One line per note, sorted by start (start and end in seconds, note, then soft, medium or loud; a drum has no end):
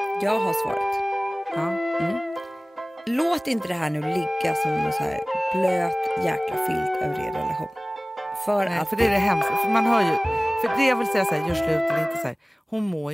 0.00 0.23 G4 loud
0.00 0.27 G4 medium
0.00 0.27 B4 medium
0.00 0.28 D5 loud
0.00 0.23 G5 loud
0.00 0.26 G5 medium
0.00 0.28 B5 medium
0.26 0.70 A4 medium
0.26 0.48 B4 medium
0.26 0.47 D5 medium
0.26 0.48 G5 medium
0.26 0.71 A5 loud
0.26 0.46 B5 medium
0.47 0.68 B4 soft
0.47 0.69 D5 soft
0.47 0.68 B5 medium
0.68 1.44 G4 medium
0.68 1.10 G4 medium
0.68 1.11 B4 loud
0.68 1.11 D5 loud
0.68 1.45 G5 medium
0.68 1.10 G5 medium
0.68 1.11 B5 medium
1.11 1.32 B4 medium
1.11 1.31 D5 medium
1.11 1.31 G5 medium
1.11 1.30 B5 medium
1.31 1.52 B4 soft
1.31 1.52 D5 soft
1.31 1.52 B5 medium
1.44 1.52 B4 medium
1.44 1.53 G5 medium
1.51 2.34 E4 medium
1.51 1.93 E4 medium
1.51 1.93 G4 medium
1.51 1.92 C5 medium
1.51 2.35 E5 medium
1.51 1.94 E5 medium
1.51 1.94 C6 medium
1.94 2.15 E4 medium
1.94 2.14 C5 medium
1.94 2.15 E5 medium
1.94 2.14 C6 medium
2.15 2.35 E4 soft
2.15 2.35 E5 medium
2.15 2.35 C6 medium
2.36 2.76 E4 medium
2.36 2.77 G4 medium
2.36 2.75 C5 medium
2.36 2.76 E5 loud
2.36 2.77 C6 medium
2.76 2.97 E4 medium
2.76 2.97 C5 medium
2.76 2.97 E5 medium
2.76 2.96 C6 medium
2.97 3.17 E4 soft
2.97 3.18 E5 medium
2.97 3.18 C6 medium
3.18 3.59 E4 loud
3.18 3.60 G4 loud
3.18 3.59 C5 loud
3.18 3.60 E5 loud
3.18 3.60 C6 medium
3.60 3.81 E4 medium
3.60 3.81 C5 medium
3.60 3.80 E5 medium
3.60 3.80 C6 medium
3.81 4.01 E4 soft
3.81 4.02 E5 soft
3.81 4.02 C6 medium
4.01 4.41 A4 medium
4.01 5.23 A4 loud
4.01 4.42 C5 medium
4.01 4.43 F5 medium
4.01 5.23 G5 loud
4.43 4.64 A4 medium
4.43 4.64 C5 medium
4.43 4.63 F5 medium
4.64 4.83 C5 medium
4.64 4.84 F5 medium
4.84 5.25 A4 medium
4.84 5.25 C5 medium
4.84 5.26 F5 medium
5.26 5.47 A4 medium
5.26 5.70 C5 medium
5.26 5.47 C5 medium
5.26 5.46 F5 medium
5.26 5.32 C6 loud
5.31 5.69 A5 loud
5.47 5.67 C5 medium
5.47 5.67 F5 medium
5.67 6.08 A4 medium
5.67 6.53 A4 medium
5.67 6.09 C5 medium
5.67 6.10 F5 medium
5.67 5.79 F#5 loud
5.79 6.50 G5 loud
6.09 6.30 A4 medium
6.09 6.30 C5 medium
6.09 6.29 F5 medium
6.30 6.50 C5 soft
6.30 6.51 F5 medium
6.50 7.35 F#4 medium
6.50 6.92 A4 medium
6.50 6.92 C5 medium
6.50 6.92 D5 medium
6.50 6.91 F#5 medium
6.50 6.56 G5 medium
6.50 6.93 A5 medium
6.55 7.33 F#5 medium
6.92 7.13 A4 medium
6.92 7.13 C5 medium
6.92 7.13 F#5 medium
6.92 7.12 A5 medium
7.13 7.33 A4 medium
7.13 7.33 C5 soft
7.13 7.34 A5 medium
7.34 7.75 A4 medium
7.34 7.75 C5 medium
7.34 7.75 D5 medium
7.34 7.74 F#5 medium
7.34 7.75 A5 medium
7.75 7.96 A4 medium
7.75 7.96 C5 medium
7.75 7.96 F#5 medium
7.75 7.95 A5 medium
7.96 8.16 A4 medium
7.96 8.16 C5 soft
7.96 8.17 A5 medium
8.17 8.58 A4 medium
8.17 8.58 C5 medium
8.17 8.59 D5 medium
8.17 8.57 F#5 medium
8.17 8.59 A5 loud
8.59 8.79 A4 medium
8.59 8.80 C5 medium
8.59 8.79 F#5 medium
8.59 8.78 A5 medium
8.79 9.00 A4 medium
8.79 8.99 C5 soft
8.79 9.00 A5 medium
9.00 9.42 G4 medium
9.00 10.26 G4 loud
9.00 9.41 B4 medium
9.00 9.41 D5 medium
9.00 9.40 G5 medium
9.00 10.26 G5 loud
9.00 9.42 B5 medium
9.00 bombo low medium
9.21 bombo rim soft
9.41 9.62 B4 medium
9.41 9.62 D5 medium
9.41 9.63 G5 medium
9.41 9.61 B5 medium
9.41 bombo rim medium
9.62 9.83 B4 medium
9.62 9.83 D5 soft
9.62 9.83 B5 medium
9.84 10.25 G4 medium
9.84 10.24 B4 medium
9.84 10.25 D5 medium
9.84 10.24 G5 medium
9.84 10.25 B5 medium
10.03 bombo rim medium
10.24 10.66 A4 medium
10.24 10.45 B4 medium
10.24 10.44 D5 medium
10.24 10.46 G5 medium
10.24 10.67 A5 loud
10.24 10.44 B5 medium
10.24 bombo low medium
10.45 10.66 B4 soft
10.45 10.66 D5 medium
10.45 10.66 B5 medium
10.66 11.08 G4 medium
10.66 11.46 G4 medium
10.66 11.06 B4 medium
10.66 11.07 D5 medium
10.66 11.06 G5 medium
10.66 11.46 G5 loud
10.66 11.07 B5 medium
10.66 bombo rim medium
11.07 11.28 B4 medium
11.07 11.27 D5 medium
11.07 11.28 G5 medium
11.07 11.26 B5 medium
11.28 11.50 B4 soft
11.28 11.50 D5 soft
11.28 11.49 B5 medium
11.28 bombo rim medium
11.49 11.63 D#4 medium
11.49 11.90 E4 medium
11.49 11.91 G4 medium
11.49 11.89 C5 medium
11.49 11.90 E5 medium
11.49 12.28 E5 medium
11.49 11.90 C6 medium
11.49 bombo low medium
11.63 12.28 E4 medium
11.71 bombo rim soft
11.90 12.11 E4 medium
11.90 12.12 C5 medium
11.90 12.11 E5 medium
11.90 12.10 C6 medium
11.90 bombo rim medium
12.11 12.28 E4 soft
12.11 12.28 E5 medium
12.11 12.28 C6 medium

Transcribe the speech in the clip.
Jag har svaret. Ja. Låt inte det här nu ligga som någon så här blöt jäkla filt över er relation. För Nej, att för det är det hemska. För man hör ju, för det jag vill säga så här, gör slut eller inte så här, hon mår